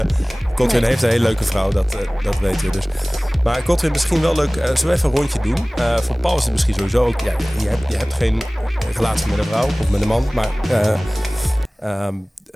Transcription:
0.10 F#1, kick
0.30 E1, finger snap, closed hi-hat
0.41 kick
0.71 finger snap, open hi-hat
0.91 F#2, snare
1.11 closed hi-hat
1.22 snare
1.31 G#1
1.43 closed hi-hat
1.52 finger snap, closed hi-hat
1.72 kick
1.92 E1, finger snap, closed hi-hat
2.33 finger snap, kick, open hi-hat
2.53 F#1, snare
2.73 F#1, closed hi-hat
2.94 F#1
3.05 closed hi-hat
3.14 F#1, closed hi-hat
3.34 B1, kick
3.54 A1, finger snap, closed hi-hat
3.66 kick
3.95 finger snap, open hi-hat
4.15 B1, snare
4.36 closed hi-hat
4.47 snare
4.56 C#2
4.67 closed hi-hat
4.76 finger snap, closed hi-hat
4.96 kick
5.17 A1, finger snap, closed hi-hat
5.57 finger snap, kick, open hi-hat
5.77 B1, snare
5.98 closed hi-hat
6.18 B1
6.29 closed hi-hat
6.38 closed hi-hat
6.58 B1, kick
6.79 A1, finger snap, closed hi-hat
6.90 kick
7.19 finger snap, open hi-hat
7.40 B1, snare
7.60 closed hi-hat
7.71 snare
7.80 C#2
7.91 closed hi-hat
8.00 finger snap, closed hi-hat
8.21 kick
8.41 A1, finger snap, closed hi-hat
8.81 finger snap, kick, open hi-hat
9.02 B1, snare
9.15 snare
9.22 B1, closed hi-hat
9.29 snare
9.42 snare
9.53 snare, closed hi-hat
9.62 B1, closed hi-hat
9.69 snare
9.83 F#1 C#3 A3 F#4 C#5, kick, crash
9.94 F#4
10.03 E1 F#4, finger snap, closed hi-hat
10.14 C#5, kick
10.23 F#4
10.34 F#4
10.44 A4, finger snap, open hi-hat
10.55 F#4
10.64 F#2 F#4, snare
10.75 A4
10.84 F#4, closed hi-hat
10.95 F#4, snare
11.04 G#1 F#4
11.16 A4, closed hi-hat
11.25 F#4, finger snap, closed hi-hat
11.36 F#4
11.45 A4, kick
11.56 C#4

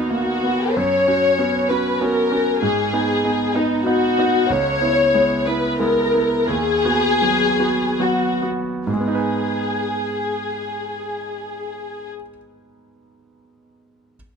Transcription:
Already playing: D#2 B3 D#4 F#4 F#5 G#5
0.11 A#3 F#4
0.44 B3
0.76 F#2 C#5
1.08 C#4 F#4
1.38 B3 C#4 F#4
1.69 C#4 F#4 B4
2.00 B3 C#4 F#4 A#4
2.32 C#4 F#4
2.62 G#2 G#4
2.93 B3 D#4
3.24 B3 D#4
3.55 B3 D#4
3.86 B3 D#4 F#4
4.18 B3 D#4
4.50 C#2 C#5
4.81 B3 E4
5.14 G#3 B3 E4
5.47 B3 E4 B4
5.79 G#3 B3 E4 A#4
6.14 B3 E4
6.48 D#2 G#4
6.85 B3 F#4
7.22 F#3 B3 F#4
7.59 B3 F#4
7.99 F#3 B3 F#4
8.42 B3 F#4
8.87 G#2 G#4
8.93 G#3
9.00 B3
9.08 D#4
9.15 B4

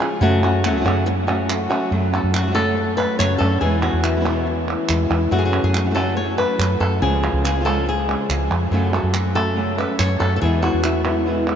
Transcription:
Already playing: F3 G#3 C#4 F4
0.00 C#4 F4 G#4, clap
0.21 F#2 C#3 F#3 A3 C#4 F#4
0.43 A3 C#4 F#4, clap
0.64 F#3 A3 C#4 F#4, clap
0.72 C#2 F#3 A3 C#4 F#4
0.76 F#3 A3 C#4 F#4
0.81 F#2 F#3 A3 C#4 F#4
0.85 C#3 F#3 A3 C#4 F#4, clap
1.06 muted nylon-string guitar stroke
1.27 A3 C#4 F#4, clap
1.48 F#3 A3 C#4 F#4, clap
1.70 A3 C#4 F#4, clap
1.91 F#2 C#3 F#3 A3 C#4 F#4
2.13 A3 C#4 F#4 A4, clap
2.23 F#2
2.34 F#4, clap
2.42 F#3 A3 C#4 F#4
2.47 F#3 A3 C#4 F#4
2.51 F#3 A3 C#4 F#4 A4
2.56 C#3 F#3 A3 C#4 F#4, clap
2.77 muted nylon-string guitar stroke
2.97 B4, clap
3.19 F#2 C#3 F#3 A3 C#4 F#4 C#5, clap
3.38 F#2 D3 C#4 F#4 A4, clap
3.42 A3
3.61 E2 B2 E3 G#3 B3 E4 G#4
3.82 G#3 B3 E4 F#4, clap
3.93 E2
4.03 E4, clap
4.16 E3 G#3 B3 E4
4.20 E3 G#3 B3 E4
4.25 B2 E3 G#3 B3 E4, clap
4.46 muted nylon-string guitar stroke
4.68 clap
4.88 E2 E3 G#3 B3 E4, clap
5.10 E2 G#3 B3 E4, clap
5.31 F#2 C#3 F#3 A3 C#4 F#4
5.39 G#4
5.45 F#4
5.53 clap
5.63 F#2 G#4
5.74 A3 C#4 F#4, clap
5.85 F#3 A3 C#4 F#4
5.90 F#3 A3 C#4 F#4
5.94 C#3 F#3 A3 C#4 F#4 A4, clap
6.16 C#5, muted nylon-string guitar stroke
6.37 A3 C#4 F#4 B4, clap
6.58 F#2 F#3 A3 C#4 F#4, clap
6.80 F#2 A4, clap
7.01 C#2 C#3 F3 G#3 C#4 F4 G#4
7.23 F4, clap
7.33 C#2
7.44 G#3 C#4 F4 G#4, clap
7.56 F3 G#3 C#4 F4
7.60 F3 G#3 C#4 F4
7.65 C#3 F3 G#3 C#4 F4 A4, clap
7.86 G#4, muted nylon-string guitar stroke
8.08 G#3 C#4 F4, clap
8.29 C#2 F3 G#3 C#4 F4, clap
8.50 F2, clap
8.71 F#2 C#3 F#3 A3 C#4 F#4 A4
8.92 A3 C#4 F#4 A4, clap
9.03 F#2
9.14 F#4, muted nylon-string guitar stroke, clap
9.35 A3 C#4 F#4 A4, clap
9.56 C#3 F#3 A3 C#4 F#4
9.77 A3 C#4 F#4 B4, clap
9.98 F#2 C#5, muted nylon-string guitar stroke, clap
10.19 F#2 A3 C#4 F#4 A4, clap
10.36 B2 A4
10.41 E2 E3 G#3 B3 E4 G#4
10.62 G#3 B3 E4 F#4, clap
10.74 E2
10.84 E4, muted nylon-string guitar stroke, clap
11.05 G#3 B3 E4, clap
11.26 B2 E3 G#3 B3 E4
11.47 G#3 B3 E4, clap

